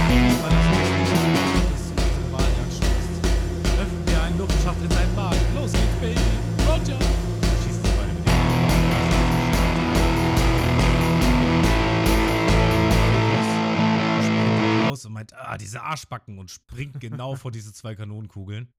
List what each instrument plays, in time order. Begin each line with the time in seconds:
Already playing: transistor combo organ G#4 B4 E5
0.08 picked electric bass B1, distorted electric guitar B2 B3, kick, tambourine
0.29 muted distorted electric guitar stroke, snare, open hi-hat, tambourine
0.50 picked electric bass E1, distorted electric guitar E2 E3, kick, tambourine
0.70 picked electric bass F#1, distorted electric guitar F#2 F#3, snare, tambourine
0.83 snare
0.92 transistor combo organ G#5
1.04 snare
1.13 picked electric bass E1, distorted electric guitar E2 E3, transistor combo organ F#5, snare, tambourine
1.34 picked electric bass F#1, distorted electric guitar F#2 F#3, transistor combo organ E5, snare, tambourine
1.45 snare
1.54 picked electric bass E1, kick, snare, open hi-hat
1.76 picked electric bass E1
1.98 picked electric bass E1, kick, snare, open hi-hat
2.19 picked electric bass E1
2.39 picked electric bass E1, kick, snare, open hi-hat
2.60 picked electric bass B1
2.82 picked electric bass E1, kick, snare, open hi-hat
3.02 picked electric bass E1
3.24 picked electric bass E1, kick, snare, open hi-hat
3.44 picked electric bass E1
3.65 picked electric bass B1, kick, snare, open hi-hat
3.87 picked electric bass E1
4.07 picked electric bass E1, kick, snare, open hi-hat
4.29 picked electric bass E2
4.50 picked electric bass D2, kick, snare, open hi-hat
4.72 picked electric bass E1
4.91 picked electric bass A1, kick, snare, open hi-hat
5.13 picked electric bass A1
5.32 picked electric bass A1, kick, snare, open hi-hat
5.55 picked electric bass A1
5.74 picked electric bass A1, kick, snare, open hi-hat
5.96 picked electric bass E2
6.16 picked electric bass A1, kick, snare, open hi-hat
6.39 picked electric bass A1
6.59 picked electric bass A1, kick, snare, open hi-hat
6.82 picked electric bass A1
7.01 picked electric bass E2, kick, snare, open hi-hat
7.24 picked electric bass A1
7.43 picked electric bass A1, kick, snare, open hi-hat
7.66 picked electric bass A2
7.84 picked electric bass F#1, kick, snare, open hi-hat
8.08 picked electric bass D#2
8.27 picked electric bass E1, distorted electric guitar E2 B2 E3, transistor combo organ G#4 B4 E5, kick, snare, open hi-hat, tambourine
8.50 picked electric bass E1, tambourine
8.68 picked electric bass E1, distorted electric guitar E2 B2 E3, kick, snare, open hi-hat, tambourine
8.90 picked electric bass E1, distorted electric guitar B2 E3, tambourine
9.10 picked electric bass E1, distorted electric guitar E2 B2, kick, snare, open hi-hat, tambourine
9.14 distorted electric guitar E3
9.31 picked electric bass B1, tambourine
9.53 picked electric bass E1, distorted electric guitar E2 B2 E3, kick, snare, open hi-hat, tambourine
9.74 picked electric bass E1, distorted electric guitar B2 E3
9.95 picked electric bass E1, distorted electric guitar E2 B2 E3, kick, snare, open hi-hat, tambourine
10.15 picked electric bass E1, tambourine
10.37 picked electric bass B1, distorted electric guitar E2 B2 E3, kick, snare, open hi-hat, tambourine
10.57 picked electric bass E1, distorted electric guitar E3, tambourine
10.62 distorted electric guitar B2
10.79 picked electric bass E1, distorted electric guitar E2 B2 E3, kick, snare, open hi-hat, tambourine
10.99 picked electric bass E2, tambourine
11.21 picked electric bass D2, distorted electric guitar E2 B2 E3, kick, snare, open hi-hat, tambourine
11.42 picked electric bass E1, distorted electric guitar E3
11.46 distorted electric guitar B2
11.63 picked electric bass A1, distorted electric guitar A2 E3 A3, transistor combo organ A4 C#5 E5, kick, snare, open hi-hat, tambourine
11.84 picked electric bass A1
12.05 picked electric bass A1, distorted electric guitar A2 E3 A3, kick, snare, open hi-hat, tambourine
12.27 picked electric bass A1, distorted electric guitar E3 A3, tambourine
12.48 picked electric bass A1, distorted electric guitar A2 E3 A3, kick, snare, open hi-hat, tambourine
12.70 picked electric bass E2, tambourine
12.90 picked electric bass A1, distorted electric guitar A2 E3 A3, kick, snare, open hi-hat, tambourine
13.12 picked electric bass A1, distorted electric guitar E3 A3
13.33 distorted electric guitar A2 E3
13.37 distorted electric guitar A3
13.76 distorted electric guitar A2 E3
13.80 distorted electric guitar A3
13.96 distorted electric guitar E3 A3
14.17 distorted electric guitar A2 E3
14.21 distorted electric guitar A3
14.59 distorted electric guitar A2 E3 A3
14.79 distorted electric guitar E3 A3